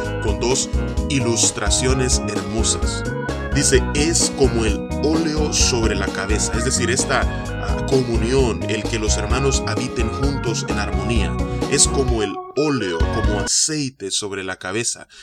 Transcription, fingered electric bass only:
0.04 G#1
0.39 A#1
0.62 muted fingered electric bass stroke
0.73 B1
0.97 D#2
1.20 G#2
1.67 G#1
1.78 D2
1.89 C#2
2.24 G#2
2.47 muted fingered electric bass stroke
2.58 F2
2.82 G#1
3.06 C#3
3.28 C#2
3.52 C2
3.75 B1
4.09 B1
4.32 muted fingered electric bass stroke
4.44 C#2
4.79 muted fingered electric bass stroke
4.90 D#2
5.37 F#2
5.48 G1
5.60 F#1
5.95 C#2
6.18 muted fingered electric bass stroke
6.29 A#1
6.53 C#2
6.75 F#2
6.99 A1
7.22 G#1
7.45 G#1
7.79 A#1
8.03 muted fingered electric bass stroke
8.14 B1
8.38 D#2
8.60 G#2
8.83 G#1
9.07 B1
9.30 C#2
9.64 G#2
9.88 muted fingered electric bass stroke
9.99 F2
10.23 G#1
10.45 C#3
10.70 C#2
10.93 C2
11.16 B1
11.50 B1
11.73 muted fingered electric bass stroke
11.84 C#2
13.00 F#1
13.24 A#1

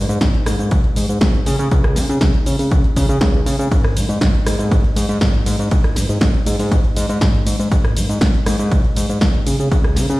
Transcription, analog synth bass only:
0.09 G#2
0.22 G#1
0.46 G#2
0.59 G#2
0.72 G#1
0.84 G#2
0.96 G#2
1.09 G#2
1.21 G#1
1.47 C#3
1.59 C#3
1.72 C#2
1.96 C#3
2.09 C#3
2.22 C#2
2.46 C#3
2.59 C#3
2.71 C#2
2.84 C#3
2.97 C#3
3.09 C#3
3.22 C#2
3.46 C#3
3.59 C#3
3.71 G#1
3.96 G#2
4.09 G#2
4.21 G#1
4.46 G#2
4.59 G#2
4.71 G#1
4.84 G#2
4.96 G#2
5.09 G#2
5.22 G#1
5.46 G#2
5.59 G#2
5.71 G#1
5.96 G#2
6.09 G#2
6.22 G#1
6.46 G#2
6.59 G#2
6.71 G#1
6.84 G#2
6.97 G#2
7.09 G#2
7.22 G#1
7.47 G#2
7.59 G#2
7.72 G#1
7.97 G#2
8.09 G#2
8.21 G#1
8.46 G#2
8.59 G#2
8.72 G#1
8.84 G#2
8.97 G#2
9.10 G#2
9.22 G#1
9.47 C#3
9.60 C#3
9.72 C#2
9.97 C#3
10.10 C#3

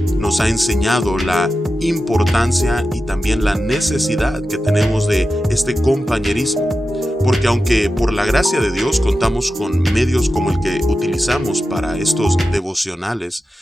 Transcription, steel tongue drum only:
0.07 F4
0.25 G#5
0.56 F4
0.71 G#4
0.88 F4
1.34 G#4
1.65 D#4
1.97 F4
2.14 G#5
2.46 F4
2.60 G#4
2.78 F4
3.24 D#4
3.55 C5
3.87 D#4
4.04 C5
4.18 D#4
4.49 G#4
4.67 D#5
4.99 G#4
5.13 A#4
5.30 G#4
5.76 D#4
6.08 D#4
6.39 G#4
6.56 D#5
6.88 G4
7.02 A#4
7.20 G4
7.65 F4
7.97 F4
8.28 G4
8.45 A#5
8.78 G4
8.92 A#4
9.09 G4
9.55 D#4
9.87 D#4
10.19 F4
10.36 G#5
10.67 F4
10.81 G#4
10.98 F4
11.44 D#4
11.76 D#4
12.08 F4
12.25 G#5

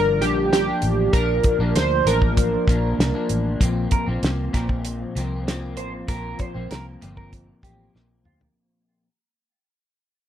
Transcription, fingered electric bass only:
Already playing: G1
0.21 A#1
0.83 A1
1.13 A#1
1.59 A#1
1.75 D2
2.05 A1
2.68 A#1
2.99 C2
3.30 A1
3.61 A#1
4.07 A#1
4.23 C2
4.54 A#1
5.16 C2
5.77 A1
6.08 A#1
6.55 A#1
6.71 C2
7.02 G1
7.63 A1
7.95 A#1
8.26 D2

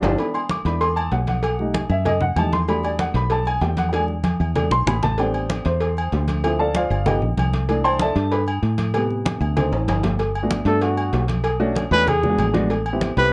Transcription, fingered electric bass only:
0.02 G1
0.65 E2
1.12 B1
1.89 F#2
2.36 E2
3.14 B1
3.61 E2
4.40 E2
4.71 B1
4.86 A1
5.66 E2
6.12 D2
6.90 G1
7.22 A#1
7.37 C2
8.16 G2
8.62 A2
9.40 D2
9.72 A1
9.87 G1
10.65 G2
11.13 B1
11.91 E2
12.38 A1
13.17 C2

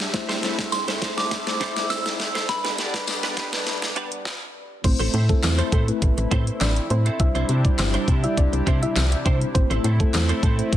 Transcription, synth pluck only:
4.84 C4 C5
5.29 A3 A4
5.73 A3 A4
6.32 C4 C5
6.61 D4 D5
6.91 C4 C5
7.20 E4 E5
7.65 D4 D5
7.78 C4 C5
8.24 E4 E5
8.38 D4 D5
8.82 E4 E5
9.26 C4 C5
9.55 C4 C5
10.00 A3 A4
10.43 A3 A4

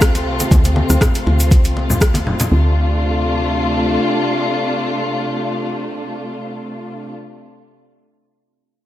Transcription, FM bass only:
Already playing: D2
0.27 C2
0.51 D2
0.90 D2
1.27 D2
1.65 C2
1.90 D2
2.26 D1
2.52 D2

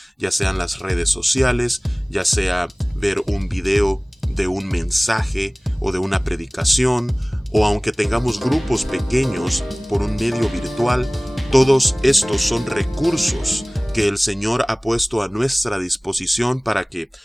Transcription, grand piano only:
8.04 C3 D#4 G4 A#4 C5
8.41 C3 D#4 G4 A#4 C5
8.89 C3 D#4 G4 A#4 C5
9.23 C3 D#4 G4 A#4 C5
9.60 D#4 G4 A#4 D#5
9.95 D3 D4 F4 A4 D5
10.32 D3 D4 F4 A4 D5
10.79 D3 D4 F4 A4 D5
11.14 D3 D4 F4 A4 D5
11.51 D3 D4 F4 A4 G5
11.85 F3 D#4 F4 A4 C5
12.22 F3 D#4 F4 A4 C5
12.70 F3 D#4 F4 A4 C5
13.04 F3 D#4 F4 A4 C5
13.41 D#3 D#4 F4 A4 D#5
13.76 D#3 D#4 G4 A#4 D5

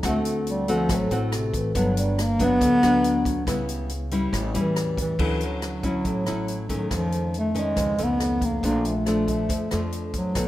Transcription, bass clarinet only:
0.08 A3
0.50 G3
0.71 F3
0.95 F#3
1.15 A2
1.37 C3
1.56 E3
1.78 F#3
1.98 G3
2.22 A#3
2.44 B3
4.58 E3
5.01 E3
5.45 F#3
5.86 F#3
6.74 F#3
6.97 F3
7.39 A3
7.59 G#3
8.03 B3
8.45 A#3
8.65 A#3
8.87 A3
9.29 A3
10.18 F#3

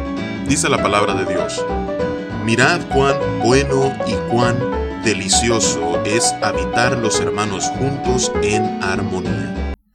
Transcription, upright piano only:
Already playing: C#5
0.78 E5
0.98 B4
1.09 G4
1.27 D5
1.34 D#5
1.39 E5
1.57 B4
1.69 G4
1.88 D5
1.99 B4
2.91 F#5
3.10 C#5
3.20 B4
3.40 F#5
3.52 C#5
3.69 B4
3.77 F5
3.82 F#5
4.00 C#5
4.12 B4
4.30 F#5
4.42 C#5
4.61 B4
4.72 A4
5.33 F#5
5.50 C#5
5.63 B4
5.82 F#5
5.94 C#5
6.12 B4
6.19 F5
6.23 F#5
6.42 C#5
6.54 B4
6.73 F#5
6.84 C#5
7.03 B4
7.14 G#4
7.59 F5
7.63 F#5
8.23 B4
8.35 G#4
8.53 F#4

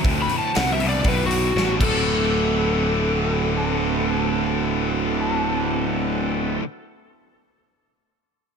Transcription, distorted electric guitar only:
0.04 D2 A2
0.54 D2 B2
0.80 D2 B2
1.04 D2 A2
1.56 D2 B2
1.80 D2 A2 D3

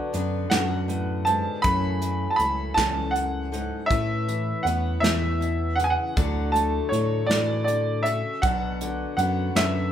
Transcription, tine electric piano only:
0.14 F#2
0.52 F#2
1.65 F#2
2.39 C#2
2.77 C#2
3.90 A2
4.65 E2
5.03 E2
6.17 D2
6.92 A2
7.29 A2
8.43 B1
9.18 F#2
9.56 F#2

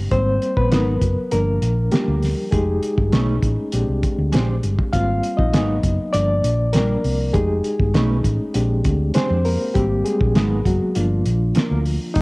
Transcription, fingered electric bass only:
0.12 G#1
0.57 A#1
0.72 G#1
1.01 F#1
1.32 G1
1.62 A#1
2.08 D2
2.52 F1
2.98 G1
3.13 B1
3.42 A1
3.73 A#1
3.88 C2
4.18 D2
4.34 A#1
4.64 G1
4.94 G#1
5.38 A#1
5.54 G#1
5.84 F#1
6.14 G1
6.44 A#1
7.05 C2
7.34 F1
7.80 G1
7.95 B1
8.25 A1
8.55 A#1
8.85 D2
9.15 muted fingered electric bass stroke
9.30 F2
9.75 G#1
10.21 A#1
10.36 G#1
10.65 F#1
10.96 G1
11.26 A#1
11.71 D2
12.16 F1

